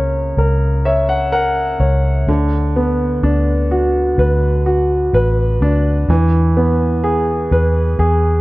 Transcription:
0, 0, Header, 1, 3, 480
1, 0, Start_track
1, 0, Tempo, 952381
1, 1147, Time_signature, 4, 2, 24, 8
1, 4238, End_track
2, 0, Start_track
2, 0, Title_t, "Grand piano"
2, 0, Program_c, 0, 0
2, 0, Control_c, 0, 64, 127
2, 0, Note_on_c, 0, 49, 55
2, 0, Note_on_c, 0, 58, 42
2, 0, Note_on_c, 0, 70, 49
2, 0, Note_on_c, 0, 73, 49
2, 184, Note_off_c, 0, 70, 0
2, 192, Note_on_c, 0, 70, 48
2, 410, Note_off_c, 0, 58, 0
2, 422, Note_off_c, 0, 73, 0
2, 429, Note_on_c, 0, 76, 54
2, 430, Note_on_c, 0, 73, 47
2, 540, Note_off_c, 0, 76, 0
2, 548, Note_on_c, 0, 78, 59
2, 659, Note_off_c, 0, 70, 0
2, 659, Note_off_c, 0, 78, 0
2, 667, Note_on_c, 0, 70, 50
2, 668, Note_on_c, 0, 78, 60
2, 900, Note_off_c, 0, 73, 0
2, 908, Note_on_c, 0, 73, 44
2, 1127, Note_off_c, 0, 78, 0
2, 1129, Note_off_c, 0, 49, 0
2, 1133, Note_off_c, 0, 70, 0
2, 1140, Note_off_c, 0, 73, 0
2, 1152, Note_on_c, 0, 50, 61
2, 1154, Control_c, 0, 64, 0
2, 1240, Control_c, 0, 64, 127
2, 1393, Note_on_c, 0, 59, 49
2, 1631, Note_on_c, 0, 62, 51
2, 1872, Note_on_c, 0, 66, 49
2, 2111, Note_on_c, 0, 71, 50
2, 2330, Note_off_c, 0, 59, 0
2, 2341, Note_off_c, 0, 66, 0
2, 2349, Note_on_c, 0, 66, 48
2, 2569, Note_off_c, 0, 62, 0
2, 2584, Note_off_c, 0, 71, 0
2, 2592, Note_on_c, 0, 71, 58
2, 2832, Note_on_c, 0, 62, 50
2, 3048, Note_off_c, 0, 66, 0
2, 3049, Note_off_c, 0, 50, 0
2, 3055, Note_off_c, 0, 71, 0
2, 3062, Note_off_c, 0, 62, 0
2, 3072, Note_on_c, 0, 52, 64
2, 3074, Control_c, 0, 64, 0
2, 3151, Control_c, 0, 64, 127
2, 3310, Note_on_c, 0, 59, 45
2, 3546, Note_on_c, 0, 68, 56
2, 3791, Note_on_c, 0, 71, 53
2, 4019, Note_off_c, 0, 68, 0
2, 4027, Note_on_c, 0, 68, 53
2, 4238, Note_off_c, 0, 52, 0
2, 4238, Note_off_c, 0, 59, 0
2, 4238, Note_off_c, 0, 68, 0
2, 4238, Note_off_c, 0, 71, 0
2, 4238, End_track
3, 0, Start_track
3, 0, Title_t, "Fingered electric bass"
3, 0, Program_c, 1, 33
3, 0, Note_on_c, 1, 37, 82
3, 165, Note_off_c, 1, 37, 0
3, 186, Note_on_c, 1, 37, 77
3, 886, Note_off_c, 1, 37, 0
3, 907, Note_on_c, 1, 37, 77
3, 1130, Note_off_c, 1, 37, 0
3, 1145, Note_on_c, 1, 38, 87
3, 1606, Note_off_c, 1, 38, 0
3, 1628, Note_on_c, 1, 38, 85
3, 2088, Note_off_c, 1, 38, 0
3, 2106, Note_on_c, 1, 38, 89
3, 2567, Note_off_c, 1, 38, 0
3, 2586, Note_on_c, 1, 33, 92
3, 2810, Note_off_c, 1, 33, 0
3, 2826, Note_on_c, 1, 38, 80
3, 3050, Note_off_c, 1, 38, 0
3, 3065, Note_on_c, 1, 40, 95
3, 3766, Note_off_c, 1, 40, 0
3, 3786, Note_on_c, 1, 40, 82
3, 4010, Note_off_c, 1, 40, 0
3, 4025, Note_on_c, 1, 40, 89
3, 4238, Note_off_c, 1, 40, 0
3, 4238, End_track
0, 0, End_of_file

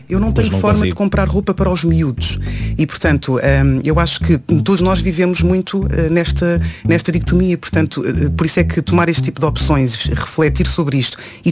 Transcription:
0, 0, Header, 1, 3, 480
1, 0, Start_track
1, 0, Tempo, 583658
1, 211, Time_signature, 4, 2, 24, 8
1, 8985, End_track
2, 0, Start_track
2, 0, Title_t, "Fingered electric bass"
2, 0, Program_c, 0, 33
2, 105, Note_on_c, 0, 34, 95
2, 184, Note_off_c, 0, 34, 0
2, 214, Note_on_c, 0, 36, 106
2, 313, Note_off_c, 0, 36, 0
2, 587, Note_on_c, 0, 40, 89
2, 665, Note_off_c, 0, 40, 0
2, 928, Note_on_c, 0, 38, 93
2, 1107, Note_off_c, 0, 38, 0
2, 1300, Note_on_c, 0, 38, 75
2, 1381, Note_off_c, 0, 38, 0
2, 1549, Note_on_c, 0, 40, 81
2, 1627, Note_off_c, 0, 40, 0
2, 1787, Note_on_c, 0, 28, 103
2, 1865, Note_off_c, 0, 28, 0
2, 1889, Note_on_c, 0, 30, 101
2, 2025, Note_off_c, 0, 30, 0
2, 2025, Note_on_c, 0, 31, 93
2, 2105, Note_off_c, 0, 31, 0
2, 2136, Note_on_c, 0, 33, 106
2, 2235, Note_off_c, 0, 33, 0
2, 2506, Note_on_c, 0, 40, 80
2, 2585, Note_off_c, 0, 40, 0
2, 2854, Note_on_c, 0, 37, 91
2, 3032, Note_off_c, 0, 37, 0
2, 3224, Note_on_c, 0, 37, 84
2, 3304, Note_off_c, 0, 37, 0
2, 3463, Note_on_c, 0, 40, 94
2, 3544, Note_off_c, 0, 40, 0
2, 3707, Note_on_c, 0, 45, 112
2, 3786, Note_off_c, 0, 45, 0
2, 3950, Note_on_c, 0, 31, 90
2, 4056, Note_off_c, 0, 31, 0
2, 4056, Note_on_c, 0, 33, 112
2, 4156, Note_off_c, 0, 33, 0
2, 4435, Note_on_c, 0, 40, 94
2, 4511, Note_off_c, 0, 40, 0
2, 4785, Note_on_c, 0, 37, 90
2, 4959, Note_off_c, 0, 37, 0
2, 5157, Note_on_c, 0, 37, 87
2, 5233, Note_off_c, 0, 37, 0
2, 5394, Note_on_c, 0, 40, 93
2, 5471, Note_off_c, 0, 40, 0
2, 5632, Note_on_c, 0, 45, 102
2, 5710, Note_off_c, 0, 45, 0
2, 5872, Note_on_c, 0, 33, 85
2, 5950, Note_off_c, 0, 33, 0
2, 5976, Note_on_c, 0, 36, 108
2, 6075, Note_off_c, 0, 36, 0
2, 6355, Note_on_c, 0, 43, 90
2, 6431, Note_off_c, 0, 43, 0
2, 6697, Note_on_c, 0, 40, 102
2, 6874, Note_off_c, 0, 40, 0
2, 7067, Note_on_c, 0, 40, 86
2, 7146, Note_off_c, 0, 40, 0
2, 7301, Note_on_c, 0, 43, 93
2, 7382, Note_off_c, 0, 43, 0
2, 7544, Note_on_c, 0, 48, 104
2, 7624, Note_off_c, 0, 48, 0
2, 7791, Note_on_c, 0, 34, 90
2, 7868, Note_off_c, 0, 34, 0
2, 7898, Note_on_c, 0, 36, 116
2, 7996, Note_off_c, 0, 36, 0
2, 8266, Note_on_c, 0, 38, 86
2, 8345, Note_off_c, 0, 38, 0
2, 8615, Note_on_c, 0, 36, 91
2, 8791, Note_off_c, 0, 36, 0
2, 8985, End_track
3, 0, Start_track
3, 0, Title_t, "Muted fingered electric bass strokes"
3, 1174, Note_on_c, 9, 29, 46
3, 1256, Note_off_c, 9, 29, 0
3, 3093, Note_on_c, 9, 29, 46
3, 3175, Note_off_c, 9, 29, 0
3, 5022, Note_on_c, 9, 29, 49
3, 5104, Note_off_c, 9, 29, 0
3, 6939, Note_on_c, 9, 29, 44
3, 7021, Note_off_c, 9, 29, 0
3, 8985, End_track
0, 0, End_of_file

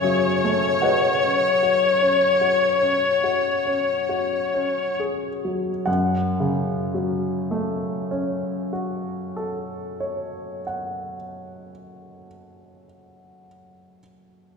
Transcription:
0, 0, Header, 1, 3, 480
1, 0, Start_track
1, 0, Tempo, 1574803
1, 735, Tempo, 1671309
1, 1215, Tempo, 1780415
1, 1695, Tempo, 1666667
1, 1696, Time_signature, 4, 2, 24, 8
1, 4201, End_track
2, 0, Start_track
2, 0, Title_t, "Violin"
2, 0, Program_c, 0, 40
2, 0, Note_on_c, 0, 73, 50
2, 1449, Note_off_c, 0, 73, 0
2, 4201, End_track
3, 0, Start_track
3, 0, Title_t, "Grand piano"
3, 0, Program_c, 1, 0
3, 0, Control_c, 1, 64, 127
3, 0, Note_on_c, 1, 42, 42
3, 0, Note_on_c, 1, 49, 35
3, 0, Note_on_c, 1, 68, 57
3, 0, Note_on_c, 1, 73, 56
3, 0, Note_on_c, 1, 76, 55
3, 0, Note_on_c, 1, 80, 73
3, 13, Note_on_c, 1, 54, 34
3, 87, Note_off_c, 1, 49, 0
3, 136, Note_on_c, 1, 57, 38
3, 206, Note_off_c, 1, 54, 0
3, 241, Note_off_c, 1, 68, 0
3, 242, Note_off_c, 1, 73, 0
3, 242, Note_off_c, 1, 76, 0
3, 249, Note_on_c, 1, 78, 50
3, 252, Note_off_c, 1, 80, 0
3, 254, Note_on_c, 1, 66, 37
3, 254, Note_on_c, 1, 68, 34
3, 254, Note_on_c, 1, 71, 36
3, 254, Note_on_c, 1, 75, 36
3, 327, Note_off_c, 1, 57, 0
3, 375, Note_on_c, 1, 61, 36
3, 446, Note_off_c, 1, 68, 0
3, 492, Note_off_c, 1, 66, 0
3, 496, Note_on_c, 1, 66, 36
3, 567, Note_off_c, 1, 61, 0
3, 616, Note_on_c, 1, 61, 37
3, 688, Note_off_c, 1, 66, 0
3, 735, Note_on_c, 1, 66, 41
3, 806, Note_off_c, 1, 61, 0
3, 850, Note_on_c, 1, 61, 39
3, 922, Note_off_c, 1, 66, 0
3, 972, Note_on_c, 1, 66, 40
3, 1042, Note_off_c, 1, 61, 0
3, 1093, Note_on_c, 1, 61, 39
3, 1167, Note_off_c, 1, 66, 0
3, 1217, Note_on_c, 1, 66, 39
3, 1288, Note_off_c, 1, 61, 0
3, 1339, Note_on_c, 1, 61, 39
3, 1411, Note_off_c, 1, 66, 0
3, 1449, Note_off_c, 1, 71, 0
3, 1449, Note_off_c, 1, 75, 0
3, 1458, Note_off_c, 1, 78, 0
3, 1461, Note_on_c, 1, 68, 36
3, 1535, Note_off_c, 1, 61, 0
3, 1583, Note_on_c, 1, 54, 38
3, 1652, Note_off_c, 1, 68, 0
3, 1685, Note_off_c, 1, 42, 0
3, 1693, Note_on_c, 1, 78, 51
3, 1697, Note_off_c, 1, 54, 0
3, 1697, Note_on_c, 1, 42, 47
3, 1703, Control_c, 1, 64, 0
3, 1771, Control_c, 1, 64, 127
3, 1850, Note_on_c, 1, 49, 47
3, 2006, Note_on_c, 1, 54, 42
3, 2169, Note_on_c, 1, 57, 41
3, 2342, Note_on_c, 1, 61, 44
3, 2520, Note_on_c, 1, 66, 39
3, 2703, Note_on_c, 1, 69, 40
3, 2888, Note_on_c, 1, 73, 35
3, 3061, Note_off_c, 1, 78, 0
3, 3066, Note_off_c, 1, 42, 0
3, 3079, Note_on_c, 1, 78, 35
3, 3218, Note_off_c, 1, 49, 0
3, 3374, Note_off_c, 1, 54, 0
3, 3538, Note_off_c, 1, 57, 0
3, 3711, Note_off_c, 1, 61, 0
3, 3888, Note_off_c, 1, 66, 0
3, 4037, Note_off_c, 1, 78, 0
3, 4038, Note_off_c, 1, 69, 0
3, 4038, Note_off_c, 1, 73, 0
3, 4201, End_track
0, 0, End_of_file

